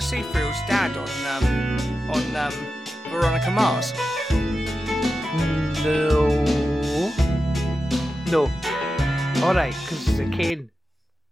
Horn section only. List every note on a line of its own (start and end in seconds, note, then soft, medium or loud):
0.00 1.39 F4 medium
0.00 1.39 B4 medium
0.00 1.39 E5 medium
0.00 1.39 B5 medium
1.41 7.14 A4 medium
1.41 4.27 B4 medium
1.41 4.27 C#5 medium
1.41 7.14 A5 medium
4.30 7.16 G#4 medium
4.30 7.16 E5 medium
4.30 7.16 G#5 medium
7.18 9.90 B4 medium
7.18 9.90 E5 medium
7.18 9.90 G#5 medium
7.18 9.90 B5 medium
10.07 10.50 A4 medium
10.07 10.50 E5 medium
10.07 10.50 G#5 medium
10.07 10.50 A5 medium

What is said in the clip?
Seyfried's dad on um on um Veronica Mars? No, no. All right, because the cane.